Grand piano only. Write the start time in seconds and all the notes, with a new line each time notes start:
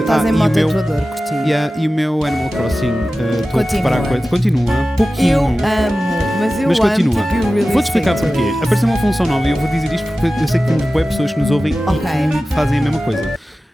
Already playing: F3 A#3 C#4 D#4 G#4
2.52 F#3 B3 E4 A4 C#5
3.94 F#3 B3 E4 A4 C#5
5.78 G#3 C#4 F#4 B4 D#5
6.20 F#3 B3 E4 A4 C#5
7.31 F#3 B3 E4 A4 C#5
8.03 F#3 B3 E4 A4 C#5
9.44 G#3 C#4 F#4 B4 D#5
10.68 A#3 C#4 E4 G4 C5
11.90 F3 A#3 D#4 G#4 C5
13.12 G3 C4 F4 A#4 D5